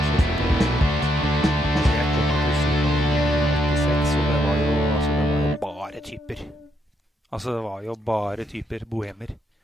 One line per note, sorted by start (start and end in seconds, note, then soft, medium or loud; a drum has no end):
0.00 0.14 D2 medium
0.00 0.17 D3 medium
0.00 0.19 A3 medium
0.00 0.18 D4 medium
0.00 0.18 F#4 medium
0.18 0.35 E1 medium
0.18 0.38 E2 medium
0.18 0.39 B2 medium
0.18 0.39 E3 medium
0.18 0.40 A3 medium
0.18 0.40 B3 medium
0.18 0.40 E4 medium
0.18 kick loud
0.18 closed hi-hat medium
0.39 0.56 E1 medium
0.39 0.58 E2 medium
0.39 0.59 B2 medium
0.39 0.60 E3 medium
0.39 0.59 A3 medium
0.39 0.60 B3 medium
0.39 0.61 E4 medium
0.50 kick medium
0.59 0.76 B1 medium
0.59 0.79 E2 medium
0.59 0.80 B2 medium
0.59 0.80 E3 medium
0.59 0.80 A3 medium
0.59 0.81 B3 medium
0.59 0.81 E4 medium
0.59 snare medium
0.59 closed hi-hat medium
0.81 0.97 D2 medium
0.81 1.01 D3 medium
0.81 1.01 A3 medium
0.81 1.02 D4 medium
0.81 1.02 F#4 medium
0.81 kick medium
1.02 1.18 D2 medium
1.02 1.22 D3 medium
1.02 1.22 A3 medium
1.02 1.23 D4 medium
1.02 1.23 F#4 medium
1.02 closed hi-hat medium
1.23 1.39 D2 medium
1.23 1.42 D3 medium
1.23 1.43 A3 medium
1.23 1.43 D4 medium
1.23 1.43 F#4 medium
1.43 1.60 D2 medium
1.43 1.62 D3 medium
1.43 1.63 A3 medium
1.43 1.63 D4 medium
1.43 1.64 F#4 medium
1.43 snare medium
1.43 closed hi-hat soft
1.63 1.81 D2 medium
1.63 1.83 D3 medium
1.63 1.84 A3 medium
1.63 1.84 D4 medium
1.63 1.84 F#4 medium
1.63 kick soft
1.75 snare medium
1.84 5.48 D2 medium
1.84 5.51 D3 medium
1.84 5.53 A3 medium
1.84 5.53 D4 medium
1.84 5.54 F#4 medium
1.84 kick medium
1.84 crash medium
1.88 5.55 A4 medium
2.14 2.29 A4 medium
2.29 2.43 C5 medium
2.43 2.55 A4 medium
2.56 2.69 D4 medium
2.71 2.83 A4 medium
2.84 2.98 C5 medium
2.98 3.11 A4 medium
3.12 3.24 D4 medium
3.25 6.65 D4 medium